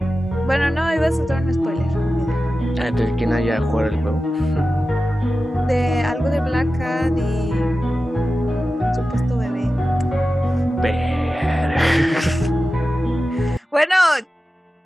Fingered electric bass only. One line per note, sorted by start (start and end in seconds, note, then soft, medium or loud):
0.00 0.24 F#1 medium
0.31 0.83 E1 medium
0.97 1.23 D#1 medium
1.29 1.55 E1 loud
1.78 1.91 E1 loud
1.94 2.20 B1 medium
2.27 2.80 B1 medium
2.93 3.45 A#1 medium
3.58 3.84 D2 loud
3.91 4.17 D#2 loud
4.40 4.53 D#2 medium
4.56 4.82 F#1 loud
4.89 5.41 G#1 medium
5.54 6.06 F#1 medium
6.20 6.46 D#2 loud
6.52 6.78 E1 loud
7.02 7.14 E1 loud
7.19 7.44 B1 medium
7.52 8.03 B1 loud
8.16 8.68 A#1 medium
8.81 9.07 A#1 medium
9.14 9.40 B1 loud
9.64 9.76 B1 medium
9.80 10.05 F#1 medium
10.13 10.64 F#1 loud
10.77 11.29 E1 medium
11.42 11.68 D#2 medium
11.75 12.01 E1 loud
12.23 12.37 E1 medium
12.40 12.67 B1 loud
12.73 13.25 B1 loud
13.38 13.57 A#1 medium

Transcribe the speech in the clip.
bueno, no, iba a soltar un spoiler. Ah, ¿De quién haya jugado el juego? de algo de Black Cat y un supuesto bebé. Ver. bueno,